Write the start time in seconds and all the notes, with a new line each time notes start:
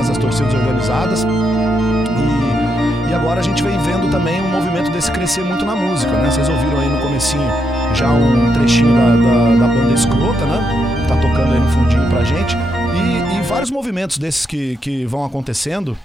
0.04 A1 A2 F5
0.15 F4
0.28 C6
0.42 D#5
0.54 D#4 F5
0.67 F4
0.79 D#4 C6
0.91 D#5
1.04 A1 A2 F5
1.17 F4
1.28 C6
1.40 D#5
1.53 D#4 F5
1.66 F4
1.78 D#4 C6
1.92 D#5
2.04 A#1 A#2 F5
2.16 F4
2.28 A#5
2.40 D5
2.53 D4 F5
2.65 F4
2.77 D4 A#5
2.89 D5
3.03 F3 F5
3.15 F4
3.28 A#5
3.40 D5
3.52 D4 F5
3.66 F4
3.78 D4 A#5
3.90 D5
4.02 D2 D3 F5
4.14 F4
4.26 A#5
4.38 D5
4.51 D4 F5
4.64 F4
4.76 D4 A#5
4.89 D5
5.01 D2 D3 F5
5.14 F4
5.26 A#5
5.39 D5
5.51 D4 F5
5.62 F4
5.75 D4 A#5
5.87 D5
5.99 C2 C3 D#5
6.12 D#4
6.24 A5
6.37 D#5
6.49 D#4 A5
6.62 D#4
6.75 D#4 A5
6.88 D#5
6.99 C2 C3 A5
7.11 D#4
7.23 A5
7.36 D#5
7.48 D#4 A5
7.60 D#4
7.73 D#4 A5
7.86 D#5
7.97 A#1 A#2 F5
8.09 F4
8.21 A#5
8.34 D5
8.46 A#3 F5
8.58 F4
8.71 A#3 A#5
8.83 D5
8.95 F3 F5
9.08 F4
9.21 A#5
9.33 D5
9.46 A#3 F5
9.58 F4
9.69 A#3 A#5
9.82 D5
9.95 G1 G2 G5
10.08 G4
10.20 A#5
10.33 D5
10.45 A#3 G5
10.58 G4
10.69 A#3 A#5
10.82 D5
10.95 D#1 D#2 G5
11.08 G4
11.20 A#5
11.32 D#5
11.45 A#3 G5
11.58 G4
11.71 A#3 A#5
11.84 D#5
11.96 F1 F2 F5
12.10 F4
12.22 A#5
12.35 D5
12.47 A#3 F5
12.60 F4
12.74 A#3 A#5
12.87 D5
12.97 F1 F2 F5
13.12 F4
13.25 A5
13.37 C5
13.49 C4 F5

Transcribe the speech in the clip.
Das torcidas organizadas. E e agora a gente vem vendo também um movimento desse crescer muito na música, né? Vocês ouviram aí no comecinho já um trechinho da, da, da banda Escrota, né? Que tá tocando aí no fundinho pra gente. E, e vários movimentos desses que, que vão acontecendo.